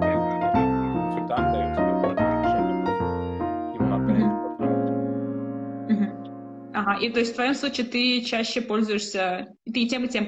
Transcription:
0.02 D#4 D#5
0.14 F3 A#3 D#4
0.41 F4 F5
0.54 C2 C3 A4 A5
0.94 F3 A#3 D#4
1.37 D#2 F4 F5
1.77 F#3 C#4 D#4 F4 D#5
2.04 C#4 C#5
2.17 A#1 D#4 D#5
2.43 F4 F5
2.58 F#3 C#4 D#4 F4
2.86 A#4 A#5
3.00 F2
3.40 A#3 D#4 F4
3.80 C2 C3
4.21 A#3 D#4 F4
4.59 A#2 G#3 C4 C#4

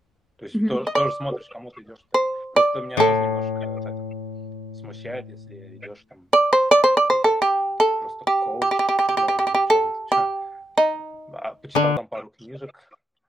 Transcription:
0.87 D#5
0.95 D5
2.14 C5
2.56 D5
2.97 A2 A4
6.33 D5
6.53 C5
6.71 D5
6.84 C5
6.97 D5
7.10 C5
7.24 A4
7.42 G4
7.80 A4
8.27 G4
8.62 G4
8.71 G4
8.79 G4
8.89 G4
8.99 G4
9.09 G4
9.17 G4
9.28 G4
9.39 G4
9.47 G4
9.55 G4
9.70 A4
10.12 G4
10.77 D#4
11.75 D3 D4

